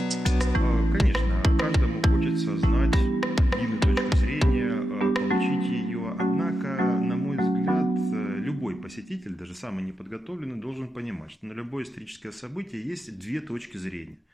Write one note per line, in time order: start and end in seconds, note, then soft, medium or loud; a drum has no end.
0.00 0.55 B2 medium
0.00 0.24 F#3 medium
0.00 0.25 B3 medium
0.00 0.26 D4 medium
0.11 shaker medium
0.25 0.52 B1 medium
0.25 0.53 F#3 medium
0.25 0.61 F#3 medium
0.25 0.53 B3 medium
0.25 0.62 B3 medium
0.25 0.53 D4 medium
0.25 0.62 D4 medium
0.25 0.53 F#4 medium
0.25 closed hi-hat medium
0.25 shaker medium
0.41 cross-stick medium
0.41 shaker medium
0.55 0.95 A1 loud
0.55 1.10 E3 loud
0.55 1.10 A3 medium
0.55 1.10 C#4 medium
0.55 1.10 E4 loud
1.00 1.39 A1 loud
1.00 kick loud
1.15 cross-stick medium
1.44 1.61 E3 medium
1.44 1.61 A3 medium
1.44 1.61 C#4 medium
1.44 1.61 E4 medium
1.44 kick loud
1.59 cross-stick loud
1.74 kick medium
2.04 2.21 E3 medium
2.04 2.21 A3 medium
2.04 2.21 C#4 medium
2.04 2.21 E4 medium
2.04 kick medium
2.63 2.90 A1 medium
2.63 2.91 E3 medium
2.63 2.91 A3 medium
2.63 2.91 C#4 medium
2.63 2.91 E4 medium
2.93 3.48 G3 medium
2.93 3.48 B3 medium
2.93 3.48 D4 medium
2.93 3.48 G4 loud
2.93 kick loud
3.23 cross-stick medium
3.38 kick loud
3.52 cross-stick medium
3.82 3.99 G3 medium
3.82 3.99 B3 medium
3.82 3.99 D4 medium
3.82 3.99 G4 medium
3.82 kick medium
3.97 cross-stick loud
4.12 kick medium
4.41 4.58 G3 medium
4.41 4.58 B3 medium
4.41 4.58 D4 medium
4.41 4.58 G4 medium
4.41 kick medium
5.01 5.28 G3 medium
5.01 5.28 B3 medium
5.01 5.28 D4 medium
5.01 5.28 G4 medium
5.16 cross-stick medium
5.31 5.85 F#3 medium
5.31 5.85 A3 medium
5.31 5.85 C#4 medium
5.31 5.85 F#4 loud
6.20 6.36 F#3 medium
6.20 6.36 A3 medium
6.20 6.36 C#4 medium
6.20 6.37 F#4 medium
6.79 6.96 F#3 medium
6.79 6.96 A3 medium
6.79 6.96 C#4 medium
6.79 6.96 F#4 medium
7.38 7.66 F#3 medium
7.38 7.66 A3 medium
7.38 7.66 C#4 medium
7.38 7.66 F#4 medium
7.68 11.52 F#3 medium
7.68 11.52 B3 medium
7.68 11.52 D4 medium
7.68 11.52 F#4 medium